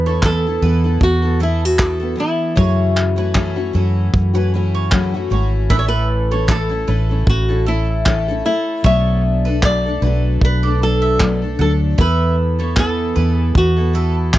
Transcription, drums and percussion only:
0.23 kick, clap
1.01 kick
1.79 kick, clap
2.57 kick
2.97 clap
3.35 kick, clap
4.14 kick
4.92 kick, clap
5.70 kick
6.49 kick, clap
7.27 kick
8.06 kick, clap
8.84 kick
9.63 kick, clap
10.41 kick
11.20 kick, clap
11.99 kick
12.76 kick, clap
13.55 kick
14.33 kick, clap

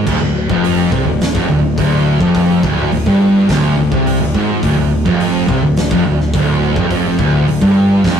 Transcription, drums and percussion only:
0.07 kick, crash
0.50 kick
0.64 open hi-hat
0.92 kick
1.21 snare, open hi-hat
1.35 kick
1.78 kick, open hi-hat
2.21 kick
2.35 kick, open hi-hat
2.63 kick
2.92 open hi-hat
3.06 kick
3.49 kick, snare, open hi-hat
3.92 kick
4.07 open hi-hat
4.35 kick
4.63 kick, open hi-hat
5.06 kick
5.20 open hi-hat
5.48 kick
5.77 snare, open hi-hat
5.91 kick
6.20 snare
6.34 kick, open hi-hat
6.76 kick
6.91 kick, open hi-hat
7.19 kick
7.48 open hi-hat
7.62 kick
8.04 kick, snare, open hi-hat

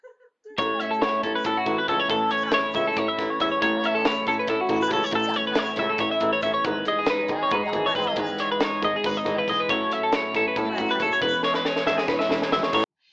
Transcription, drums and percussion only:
0.58 kick, closed hi-hat
0.81 closed hi-hat
1.02 snare, closed hi-hat
1.24 kick, closed hi-hat
1.45 kick, closed hi-hat
1.66 kick, closed hi-hat
1.88 kick, closed hi-hat
2.10 kick, closed hi-hat
2.31 closed hi-hat
2.52 snare, closed hi-hat
2.74 kick, closed hi-hat
2.97 kick, closed hi-hat
3.19 kick, snare, closed hi-hat
3.40 kick, closed hi-hat
3.62 kick, closed hi-hat
3.84 closed hi-hat
4.05 snare, closed hi-hat
4.27 kick, closed hi-hat
4.47 kick, snare, closed hi-hat
4.69 kick, closed hi-hat
4.90 kick, closed hi-hat
5.11 kick, closed hi-hat
5.34 closed hi-hat
5.55 snare, closed hi-hat
5.76 kick, snare, closed hi-hat
5.98 kick, closed hi-hat
6.20 kick, closed hi-hat
6.42 kick, closed hi-hat
6.64 kick, closed hi-hat
6.85 closed hi-hat
7.06 snare, closed hi-hat
7.28 kick, snare, closed hi-hat
7.51 kick, closed hi-hat
7.73 kick, closed hi-hat
7.95 kick, closed hi-hat
8.16 kick, closed hi-hat
8.39 closed hi-hat
8.60 snare, closed hi-hat
8.82 kick, closed hi-hat
9.04 kick, closed hi-hat
9.26 kick, closed hi-hat
9.48 kick, closed hi-hat
9.69 kick, closed hi-hat
9.91 closed hi-hat
10.12 snare, closed hi-hat
10.34 kick, closed hi-hat
10.56 kick, closed hi-hat
10.78 kick, closed hi-hat
11.00 kick, closed hi-hat
11.21 kick, closed hi-hat
11.43 snare
11.54 snare
11.65 snare
11.76 snare
11.87 snare
11.98 snare
12.08 kick, snare
12.20 snare
12.31 snare
12.42 snare
12.52 snare
12.63 snare
12.73 kick, crash

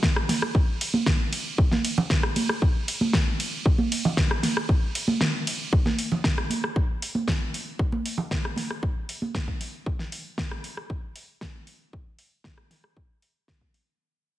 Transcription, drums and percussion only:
0.03 kick, snare
0.16 cross-stick
0.29 snare, open hi-hat, ride, high conga
0.42 cross-stick
0.55 kick
0.81 open hi-hat, ride
0.94 high conga
1.06 kick, snare
1.33 open hi-hat, ride
1.58 kick
1.71 snare, high conga
1.85 open hi-hat, ride
1.98 low conga
2.10 kick, snare
2.23 cross-stick
2.36 open hi-hat, ride, high conga
2.49 cross-stick
2.62 kick
2.88 open hi-hat, ride
3.01 high conga
3.13 kick, snare
3.40 open hi-hat, ride
3.66 kick
3.78 high conga
3.92 open hi-hat, ride
4.05 low conga
4.17 kick, snare
4.31 cross-stick
4.43 snare, open hi-hat, ride, high conga
4.57 cross-stick
4.69 kick
4.95 open hi-hat, ride
5.08 high conga
5.21 snare
5.47 open hi-hat, ride
5.73 kick
5.86 snare, high conga
5.99 open hi-hat
6.12 low conga
6.24 kick, snare
6.38 cross-stick
6.50 open hi-hat, high conga
6.64 cross-stick
6.76 kick
7.02 open hi-hat
7.15 high conga
7.28 kick, snare
7.54 open hi-hat
7.79 kick
7.92 high conga
8.06 open hi-hat
8.18 low conga
8.31 kick, snare
8.45 cross-stick
8.56 snare, open hi-hat, high conga
8.71 cross-stick
8.83 kick
9.09 open hi-hat
9.22 high conga
9.35 kick, snare
9.48 kick
9.61 open hi-hat
9.86 kick
9.99 snare
10.12 open hi-hat
10.38 kick, snare
10.51 cross-stick
10.64 open hi-hat
10.77 cross-stick
10.90 kick
11.16 open hi-hat
11.41 kick, snare
11.67 open hi-hat
11.93 kick
12.19 open hi-hat
12.44 kick, snare
12.58 cross-stick
12.71 snare, open hi-hat
12.84 cross-stick
12.97 kick
13.22 open hi-hat
13.48 kick, snare
13.61 kick
13.74 open hi-hat

